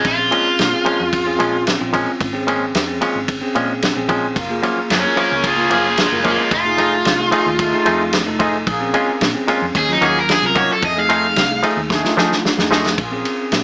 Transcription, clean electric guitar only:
0.31 0.48 A#2 medium
0.31 0.48 F3 medium
0.31 0.49 G#3 medium
0.31 0.49 C#4 medium
0.85 1.02 A#2 medium
0.85 1.02 F3 loud
0.85 1.03 G#3 medium
0.85 1.03 C#4 loud
1.39 1.56 A#2 medium
1.39 1.56 F3 medium
1.39 1.56 G#3 medium
1.39 1.57 C#4 medium
1.93 2.10 A#2 medium
1.93 2.10 F3 medium
1.93 2.10 G#3 loud
1.93 2.11 C#4 loud
2.47 2.64 A#2 medium
2.47 2.64 F3 medium
2.47 2.65 G#3 medium
2.47 2.65 C#4 loud
3.01 3.18 A#2 medium
3.01 3.18 F3 medium
3.01 3.19 G#3 medium
3.01 3.19 C#4 loud
3.55 3.72 A#2 medium
3.55 3.72 F3 medium
3.55 3.72 G#3 loud
3.55 3.73 C#4 medium
4.09 4.26 A#2 medium
4.09 4.26 F3 loud
4.09 4.26 G#3 medium
4.09 4.26 C#4 medium
4.63 4.79 F#2 loud
4.63 4.80 F3 medium
4.63 4.80 A#3 medium
4.63 4.80 C#4 loud
5.16 5.33 F#2 medium
5.16 5.34 F3 medium
5.16 5.34 A#3 medium
5.16 5.34 C#4 medium
5.70 5.87 F#2 medium
5.70 5.87 F3 medium
5.70 5.88 A#3 medium
5.70 5.88 C#4 medium
6.24 6.41 F#2 medium
6.24 6.41 F3 medium
6.24 6.41 A#3 medium
6.24 6.42 C#4 medium
6.78 6.95 F3 medium
6.78 6.95 A3 medium
6.78 6.95 D#4 medium
6.78 6.96 G#4 medium
7.32 7.49 F3 medium
7.32 7.49 A3 medium
7.32 7.49 D#4 medium
7.32 7.49 G#4 loud
7.86 8.02 F3 medium
7.86 8.03 A3 medium
7.86 8.03 D#4 medium
7.86 8.03 G#4 medium
8.39 8.56 F3 medium
8.39 8.57 A3 medium
8.39 8.57 D#4 loud
8.39 8.57 G#4 loud
8.94 9.10 A#2 medium
8.94 9.11 G#3 loud
8.94 9.11 C#4 loud
8.94 9.11 F4 loud
9.48 9.64 A#2 medium
9.48 9.65 G#3 medium
9.48 9.65 C#4 loud
9.48 9.65 F4 loud
10.01 10.18 D#3 medium
10.01 10.19 A#3 medium
10.01 10.19 C#4 medium
10.01 10.19 F#4 medium
10.55 10.72 D#3 medium
10.55 10.72 A#3 medium
10.55 10.73 C#4 medium
10.55 10.73 F#4 medium
11.09 11.26 F3 medium
11.09 11.26 A3 medium
11.09 11.26 D#4 medium
11.09 11.27 G#4 loud
11.63 11.80 F3 medium
11.63 11.80 A3 medium
11.63 11.80 D#4 medium
11.63 11.81 G#4 medium
12.17 12.34 F3 medium
12.17 12.34 A3 loud
12.17 12.34 D#4 medium
12.17 12.34 G#4 loud
12.71 12.87 F3 medium
12.71 12.88 A3 loud
12.71 12.88 D#4 loud
12.71 12.88 G#4 loud

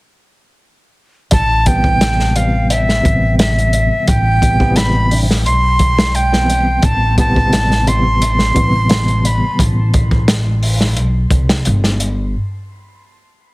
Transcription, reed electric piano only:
1.67 1.82 C3 medium
1.67 1.82 E3 medium
1.67 1.82 G3 medium
1.67 1.83 B3 loud
1.85 2.31 C3 medium
1.85 2.32 E3 medium
1.85 2.32 G3 medium
1.85 2.32 B3 medium
2.36 3.01 C3 medium
2.36 3.01 E3 medium
2.36 3.01 G3 medium
2.36 3.01 B3 medium
3.03 4.38 C3 medium
3.03 4.39 E3 medium
3.03 4.39 G3 medium
3.03 4.39 B3 medium
4.42 4.56 C3 medium
4.42 4.56 E3 medium
4.42 4.56 G3 medium
4.42 4.57 B3 medium
4.59 5.07 C3 medium
4.59 5.07 E3 medium
4.59 5.07 G3 medium
4.59 5.08 B3 loud
5.12 5.23 C3 medium
5.12 5.24 E3 medium
5.12 5.24 G3 medium
5.12 5.24 D4 medium
6.32 7.15 E3 medium
6.32 7.15 G3 medium
6.32 7.15 B3 medium
6.32 7.14 C4 medium
7.18 7.33 C3 medium
7.18 7.34 E3 medium
7.18 7.34 G3 medium
7.18 7.34 B3 loud
7.36 7.83 C3 medium
7.36 7.83 E3 medium
7.36 7.83 G3 medium
7.36 7.83 B3 medium
7.87 8.52 C3 medium
7.87 8.52 E3 medium
7.87 8.52 G3 medium
7.87 8.53 B3 medium
8.54 9.89 C3 medium
8.54 9.90 E3 medium
8.54 9.90 G3 medium
8.54 9.91 B3 medium

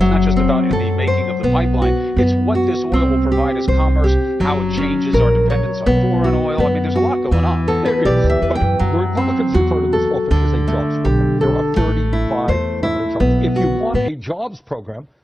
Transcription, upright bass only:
0.00 0.46 F#1 medium
0.71 1.17 F#2 loud
1.43 1.91 B1 medium
2.16 2.66 F#2 medium
2.92 3.41 C2 medium
3.68 4.15 C2 medium
4.40 4.88 F#1 medium
5.13 5.61 A#1 medium
5.86 6.33 B1 medium
6.58 7.06 F#2 medium
7.31 7.80 E2 medium
8.05 8.18 B1 medium
8.23 8.41 D2 medium
8.42 8.59 E2 medium
8.61 8.78 F#2 medium
8.80 9.29 F#2 medium
9.55 10.04 E2 medium
10.31 10.79 D2 loud
11.05 11.52 B1 loud
11.77 12.23 A1 loud
12.48 12.95 E2 loud
13.20 13.68 B1 medium
13.94 14.08 A2 medium

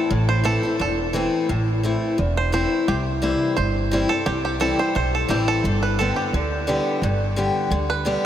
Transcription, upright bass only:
0.10 0.55 A1 medium
0.80 1.25 E1 medium
1.49 1.94 A1 medium
2.19 2.63 E1 medium
2.88 3.33 C2 loud
3.57 4.02 G1 medium
4.26 4.71 C2 medium
4.95 5.24 B1 medium
5.29 5.59 A1 medium
5.64 6.09 G1 medium
6.33 6.78 D2 medium
7.02 7.47 G1 medium
7.70 8.15 D2 medium

